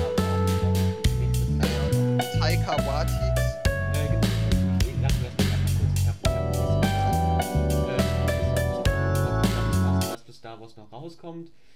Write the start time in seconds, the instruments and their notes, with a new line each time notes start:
Already playing: harp A4 B4
0.17 fretless electric bass F#2, harp A4, snare, closed hi-hat
0.47 snare, closed hi-hat
0.61 fretless electric bass F#2
0.75 snare, closed hi-hat
1.04 fretless electric bass B1, kick, closed hi-hat
1.34 closed hi-hat
1.48 fretless electric bass D2
1.63 harp B4, snare, closed hi-hat
1.91 fretless electric bass B2, closed hi-hat
2.19 harp F#5, closed hi-hat
2.34 fretless electric bass A1
2.50 closed hi-hat
2.72 harp F#5
2.77 fretless electric bass B1, harp E5, snare, closed hi-hat
3.08 closed hi-hat
3.20 fretless electric bass B1
3.36 harp D5, closed hi-hat
3.65 fretless electric bass F#1, harp C#5, kick, closed hi-hat
3.94 closed hi-hat
4.08 fretless electric bass A1
4.23 snare, closed hi-hat
4.51 fretless electric bass F#2, kick, closed hi-hat
4.80 kick, closed hi-hat
4.94 fretless electric bass E1
5.09 kick, snare, closed hi-hat
5.38 fretless electric bass F#1, snare, closed hi-hat
5.67 closed hi-hat
5.81 fretless electric bass F#1
5.96 closed hi-hat
6.23 fretless electric bass E1, tonewheel organ G3 B3 D4, harp E5, kick, closed hi-hat
6.28 tonewheel organ F#3
6.54 closed hi-hat
6.68 fretless electric bass G1
6.82 harp G5, snare, closed hi-hat
7.11 fretless electric bass E2, closed hi-hat
7.39 harp F#5, closed hi-hat
7.54 fretless electric bass D2
7.70 closed hi-hat
7.97 fretless electric bass E1, harp E5, snare, closed hi-hat
8.28 harp D5, snare, closed hi-hat
8.41 fretless electric bass E1
8.56 harp D5, closed hi-hat
8.83 fretless electric bass F#1, tonewheel organ A3 C#4 E4 F#4, harp C#5, kick, closed hi-hat
9.15 closed hi-hat
9.29 fretless electric bass A1
9.44 snare, closed hi-hat
9.72 fretless electric bass F#2, closed hi-hat
10.01 closed hi-hat